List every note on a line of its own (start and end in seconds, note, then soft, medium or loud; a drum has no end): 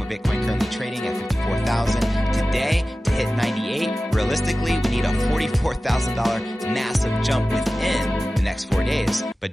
0.25 0.56 B1 loud
0.25 0.57 G3 loud
0.25 0.57 A3 medium
0.25 0.58 B3 medium
0.25 0.58 F#4 loud
0.25 kick medium
0.25 closed hi-hat medium
0.25 shaker medium
0.25 shaker soft
0.44 shaker soft
0.59 0.92 G3 medium
0.59 0.92 A3 medium
0.59 0.93 B3 medium
0.59 0.93 F#4 medium
0.59 snare loud
0.59 closed hi-hat medium
0.59 shaker medium
0.94 1.27 G3 medium
0.94 1.28 A3 medium
0.94 1.28 B3 medium
0.94 1.28 F#4 medium
0.94 shaker soft
0.94 shaker medium
1.15 shaker soft
1.30 1.81 A1 loud
1.30 1.80 G3 loud
1.30 1.80 A3 medium
1.30 1.81 C4 medium
1.30 1.81 E4 loud
1.30 kick loud
1.30 closed hi-hat medium
1.30 shaker medium
1.66 closed hi-hat medium
1.66 shaker soft
1.66 shaker medium
1.84 2.52 G1 medium
1.84 1.98 G3 medium
1.84 1.99 A3 medium
1.84 1.99 C4 medium
1.84 2.00 E4 loud
1.84 shaker soft
2.00 2.83 G3 loud
2.00 2.83 A3 medium
2.00 2.83 C4 medium
2.00 2.83 E4 loud
2.00 snare loud
2.00 closed hi-hat medium
2.00 shaker medium
2.36 shaker soft
2.37 shaker medium
2.55 shaker medium
2.72 kick medium
2.72 closed hi-hat medium
2.72 shaker medium
3.06 3.39 A1 medium
3.06 3.39 G3 medium
3.06 3.39 A3 medium
3.06 3.40 C4 medium
3.06 3.40 E4 medium
3.06 kick medium
3.06 closed hi-hat soft
3.06 shaker medium
3.26 shaker soft
3.42 3.75 G3 medium
3.42 3.75 A3 medium
3.42 3.75 C4 medium
3.42 3.75 E4 medium
3.42 snare loud
3.42 closed hi-hat medium
3.42 shaker medium
3.77 4.10 G3 medium
3.77 4.10 A3 medium
3.77 4.10 C4 medium
3.77 4.11 E4 medium
3.77 shaker soft
3.79 shaker medium
3.97 shaker soft
4.12 4.63 G1 loud
4.12 4.62 G3 medium
4.12 4.63 A3 medium
4.12 4.63 B3 medium
4.12 4.63 F#4 loud
4.12 kick loud
4.12 closed hi-hat medium
4.12 shaker medium
4.48 closed hi-hat medium
4.48 shaker soft
4.48 shaker medium
4.67 5.34 G1 medium
4.67 4.81 G3 medium
4.67 4.82 A3 medium
4.67 4.82 B3 medium
4.67 4.83 F#4 loud
4.67 shaker soft
4.83 5.65 G3 loud
4.83 5.65 A3 medium
4.83 5.66 B3 loud
4.83 5.66 F#4 loud
4.83 snare loud
4.83 closed hi-hat medium
4.83 shaker medium
5.18 shaker soft
5.20 shaker medium
5.38 shaker medium
5.54 kick medium
5.54 closed hi-hat medium
5.54 shaker medium
5.89 6.21 B1 loud
5.89 6.22 G3 loud
5.89 6.22 A3 medium
5.89 6.22 B3 medium
5.89 6.22 F#4 loud
5.89 kick medium
5.89 closed hi-hat medium
5.89 shaker medium
6.08 shaker soft
6.23 6.57 G3 medium
6.23 6.57 A3 medium
6.23 6.57 B3 medium
6.23 6.57 F#4 medium
6.23 snare loud
6.23 closed hi-hat medium
6.23 shaker medium
6.58 6.92 G3 medium
6.58 6.92 A3 medium
6.58 6.92 B3 medium
6.58 6.93 F#4 medium
6.58 shaker soft
6.58 shaker medium
6.79 shaker soft
6.94 7.46 A1 loud
6.94 7.45 G3 loud
6.94 7.45 A3 medium
6.94 7.45 C4 medium
6.94 7.45 E4 loud
6.94 kick loud
6.94 closed hi-hat medium
6.94 shaker medium
7.31 closed hi-hat medium
7.31 shaker soft
7.31 shaker medium
7.49 8.16 G1 medium
7.49 7.63 G3 medium
7.49 7.64 A3 medium
7.49 7.64 C4 medium
7.49 7.65 E4 loud
7.49 shaker soft
7.64 8.47 G3 medium
7.64 8.47 A3 medium
7.64 8.48 C4 medium
7.64 8.48 E4 loud
7.64 snare loud
7.64 closed hi-hat medium
7.64 shaker medium
8.01 shaker soft
8.02 shaker medium
8.20 shaker medium
8.36 kick loud
8.36 closed hi-hat medium
8.36 shaker medium
8.70 9.03 A1 medium
8.70 9.04 G3 medium
8.70 9.04 A3 medium
8.70 9.04 C4 medium
8.70 9.04 E4 medium
8.70 kick medium
8.70 closed hi-hat soft
8.70 shaker medium
8.70 shaker soft
8.91 shaker soft
9.06 9.32 G3 medium
9.06 9.32 A3 medium
9.06 9.32 C4 medium
9.06 9.32 E4 medium
9.06 snare loud
9.06 closed hi-hat medium
9.06 shaker medium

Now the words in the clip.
with Bitcoin currently trading at 54,000 today to hit 98. Realistically, we need a $44,000 massive jump within the next four days. But